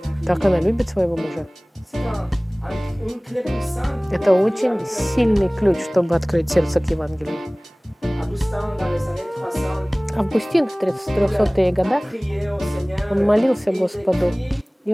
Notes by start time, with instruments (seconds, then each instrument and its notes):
0.03 fingered electric bass D2, closed hi-hat
0.23 tonewheel organ D2 A2, closed hi-hat
0.40 fingered electric bass D2, tonewheel organ F3 A3 D4, grand piano D4 F4 A4 D5, clean electric guitar D4 F4 A4, closed hi-hat
0.60 tonewheel organ D2 A2, closed hi-hat
0.80 kick, cross-stick, closed hi-hat
0.98 tonewheel organ D2 A2, closed hi-hat
1.16 tonewheel organ F3 A3 D4, grand piano D4 F4 A4 D5, clean electric guitar D4 F4 A4, closed hi-hat
1.36 tonewheel organ D2 A2, grand piano A4 D5, closed hi-hat
1.56 closed hi-hat
1.75 tonewheel organ D2 A2, closed hi-hat
1.93 fingered electric bass A#1, tonewheel organ F3 A3 D4, grand piano D4 F4 A4 D5, clean electric guitar D4 F4 A4, closed hi-hat
2.13 tonewheel organ D2 A2, muted clean electric guitar stroke, closed hi-hat
2.32 fingered electric bass A1, kick, cross-stick, closed hi-hat
2.51 tonewheel organ D2 A2, closed hi-hat
2.69 fingered electric bass G1, tonewheel organ F3 A3 D4, grand piano D4 F4 A4 D5, clean electric guitar D4 F4 A4, open hi-hat
2.89 tonewheel organ D2 A2, closed hi-hat
3.08 closed hi-hat
3.26 tonewheel organ C3, closed hi-hat
3.45 fingered electric bass C2, tonewheel organ G3 C4 D#4, grand piano D#4 G4 C5 D#5, clean electric guitar D#4 G4 C5, flugelhorn F4, closed hi-hat
3.66 closed hi-hat
3.84 fingered electric bass D2, flugelhorn G4, kick, cross-stick, closed hi-hat
4.03 tonewheel organ C3, closed hi-hat
4.21 tonewheel organ G3 C4 D#4, grand piano D#4 G4 C5 D#5, clean electric guitar D#4 G4 C5, closed hi-hat
4.41 tonewheel organ C3, closed hi-hat
4.60 flugelhorn A4, closed hi-hat
4.79 tonewheel organ C3, grand piano C5 D#5, closed hi-hat
4.98 fingered electric bass C2, tonewheel organ G3 C4 D#4, grand piano D#4 G4 C5 D#5, clean electric guitar D#4 G4 C5, flugelhorn A#4, closed hi-hat
5.18 tonewheel organ C3, closed hi-hat
5.36 fingered electric bass C2, flugelhorn A#4, kick, cross-stick, closed hi-hat
5.55 tonewheel organ C3, grand piano C5 D#5, closed hi-hat
5.73 tonewheel organ G3 C4 D#4, grand piano D#4 G4 C5 D#5, clean electric guitar D#4 G4 C5, closed hi-hat
5.92 tonewheel organ C3, closed hi-hat
6.12 fingered electric bass D2, closed hi-hat
6.32 tonewheel organ D2 A2, closed hi-hat
6.50 fingered electric bass D2, tonewheel organ F3 A3 D4, grand piano D4 F4 A4 D5, clean electric guitar D4 F4 A4, closed hi-hat
6.70 tonewheel organ D2 A2, closed hi-hat
6.88 kick, cross-stick, closed hi-hat
7.07 tonewheel organ D2 A2, closed hi-hat
7.25 tonewheel organ F3 A3 D4, grand piano D4 F4 A4 D5, clean electric guitar D4 F4 A4, closed hi-hat
7.45 tonewheel organ D2 A2, grand piano A4 D5, closed hi-hat
7.64 closed hi-hat
7.84 tonewheel organ D2 A2, closed hi-hat
8.02 fingered electric bass A#1, tonewheel organ F3 A3 D4, grand piano D4 F4 A4 D5, clean electric guitar D4 F4 A4, closed hi-hat
8.22 tonewheel organ D2 A2, muted clean electric guitar stroke, closed hi-hat
8.40 fingered electric bass A1, flugelhorn A4, kick, cross-stick, closed hi-hat
8.60 tonewheel organ D2 A2, muted clean electric guitar stroke, closed hi-hat
8.78 fingered electric bass G1, tonewheel organ F3 A3 D4, grand piano D4 F4 A4 D5, clean electric guitar D4 F4 A4, flugelhorn C5, closed hi-hat
8.97 tonewheel organ D2 A2, closed hi-hat
9.17 flugelhorn A#4, closed hi-hat
9.36 tonewheel organ C3, closed hi-hat
9.54 fingered electric bass C2, tonewheel organ G3 C4 D#4, grand piano D#4 G4 C5 D#5, clean electric guitar D#4 G4 C5, closed hi-hat
9.74 closed hi-hat
9.92 fingered electric bass D2, flugelhorn A4, kick, cross-stick, closed hi-hat
10.12 tonewheel organ C3, closed hi-hat
10.30 tonewheel organ G3 C4 D#4, grand piano D#4 G4 C5 D#5, clean electric guitar D#4 G4 C5, flugelhorn G4, closed hi-hat
10.50 tonewheel organ C3, closed hi-hat
10.69 closed hi-hat
10.88 tonewheel organ C3, grand piano C5 D#5, closed hi-hat
11.06 fingered electric bass C2, tonewheel organ G3 C4 D#4, grand piano D#4 G4 C5 D#5, clean electric guitar D#4 G4 C5, closed hi-hat
11.27 tonewheel organ C3, closed hi-hat
11.46 fingered electric bass C2, kick, cross-stick, closed hi-hat
11.65 tonewheel organ C3, grand piano C5 D#5, closed hi-hat
11.83 tonewheel organ G3 C4 D#4, grand piano D#4 G4 C5 D#5, clean electric guitar D#4 G4 C5, closed hi-hat
12.02 tonewheel organ C3, closed hi-hat
12.22 fingered electric bass D2, closed hi-hat
12.41 tonewheel organ D2 A2, closed hi-hat
12.60 fingered electric bass D2, tonewheel organ F3 A3 D4, grand piano D4 F4 A4 D5, clean electric guitar D4 F4 A4, closed hi-hat
12.79 tonewheel organ D2 A2, closed hi-hat
12.98 kick, cross-stick, closed hi-hat
13.17 tonewheel organ D2 A2, closed hi-hat
13.36 tonewheel organ F3 A3 D4, grand piano D4 F4 A4 D5, clean electric guitar D4 F4 A4, cross-stick, closed hi-hat
13.55 tonewheel organ D2 A2, grand piano A4 D5, closed hi-hat
13.74 closed hi-hat
13.94 tonewheel organ D2 A2, closed hi-hat
14.12 fingered electric bass A#1, tonewheel organ F3 A3 D4, grand piano D4 F4 A4 D5, clean electric guitar D4 F4 A4, closed hi-hat
14.32 tonewheel organ D2 A2, muted clean electric guitar stroke, closed hi-hat
14.51 fingered electric bass A1, kick, snare